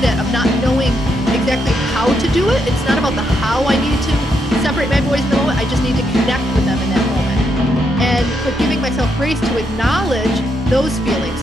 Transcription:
<<
  \new Staff \with { instrumentName = "Overdriven electric guitar" } { \clef bass \time 4/4 \key c \mixolydian \tempo 4 = 148 <c g c'>8 <c g c'>8 <c g c'>8 <c g c'>8 <c g c'>8 <c g c'>8 <c g c'>8 <c g c'>8 | <d, a, d>8 <d, a, d>8 <d, a, d>8 <d, a, d>8 <d, a, d>8 <d, a, d>8 <d, a, d>8 <d, a, d>8 | <d, a, d>8 <d, a, d>8 <d, a, d>8 <d, a, d>8 <d, a, d>8 <d, a, d>8 <d, a, d>8 <d, a, d>8 | <c g c'>8 <c g c'>8 <c g c'>8 <c g c'>8 <c g c'>8 <c g c'>8 <c g c'>8 <c g c'>8 |
<c g c'>8 <c g c'>8 <c g c'>8 <c g c'>8 <c g c'>8 <c g c'>8 <c g c'>8 <c g c'>8 | <d, a, d>4 <c g c'>4 <a, e a>4 <d, a, d>4 | <d, a, d>4 <c g c'>4 <a, e a>4 <d, a, d>4 | }
  \new Staff \with { instrumentName = "Fingered electric bass" } { \clef bass \time 4/4 \key c \mixolydian c,8 c,8 c,8 c,8 g,,8 bes,,8 c,8 c,8 | d,,8 d,,8 d,,8 d,,8 a,,8 c,8 d,,8 d,,8 | d,,8 d,,8 d,,8 d,,8 a,,8 c,8 d,,8 b,,8 | c,8 c,8 c,8 c,8 g,,8 bes,,8 c,8 c,8 |
c,8 c,8 c,8 c,8 g,,8 bes,,8 c,8 c,8 | d,,4 c,4 a,,4 d,,4 | d,,4 c,4 a,,4 d,,4 | }
  \new DrumStaff \with { instrumentName = "Drums" } \drummode { \time 4/4 <hho bd>8 hho8 <hho sn>8 <hho bd>8 <hho bd>8 <hho bd>8 <hho sn>8 hho8 | <cymc bd>8 hho8 <hho sn>8 <hho bd>8 <hho bd>8 <hho bd>8 <hho sn>8 hho8 | <hho bd>8 hho8 <hho sn>8 <hho bd>8 <hho bd>8 <hho bd>8 <hho sn>8 hho8 | <hho bd>8 hho8 <hho sn>8 <hho bd>8 <hho bd>8 <hho bd>8 <hho sn>8 hho8 |
<hho bd>8 hho8 <hho sn>8 <hho bd>8 <bd sn>8 tommh16 tommh16 toml8 tomfh16 tomfh16 | <cymc bd>8 hho8 <hho sn>8 hho8 <hho bd>8 hho8 <hho sn>8 hho8 | <hho bd>8 hho8 <hho sn>8 hho8 <hho bd>8 <hho sn>8 <hho sn>8 hho8 | }
>>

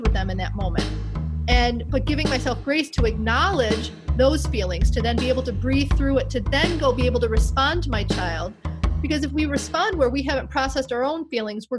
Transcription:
<<
  \new Staff \with { instrumentName = "Fingered electric bass" } { \clef bass \time 4/4 \key dis \phrygian \tempo 4 = 82 gis,,8. gis,,8. dis,4 gis,,4 r8 | dis,4~ dis,16 r16 cis,4 dis,4 fis,,8 | gis,,8. gis,,8. dis,4 gis,,4 r8 | dis,4~ dis,16 r16 cis,4 dis,4 cis,8 | }
  \new DrumStaff \with { instrumentName = "Drums" } \drummode { \time 4/4 <bd tomfh>8. tomfh16 sn8 tomfh8 <bd tomfh>8. tomfh16 sn4 | <bd tomfh>8. tomfh16 sn8 tomfh8 tomfh8 bd16 tomfh16 sn8. tomfh16 | <bd tomfh>8. tomfh16 sn8 tomfh8 <bd tomfh>8. tomfh16 sn8. tomfh16 | <bd tomfh>8. tomfh16 sn8 tomfh8 tomfh8 bd16 tomfh16 sn4 | }
>>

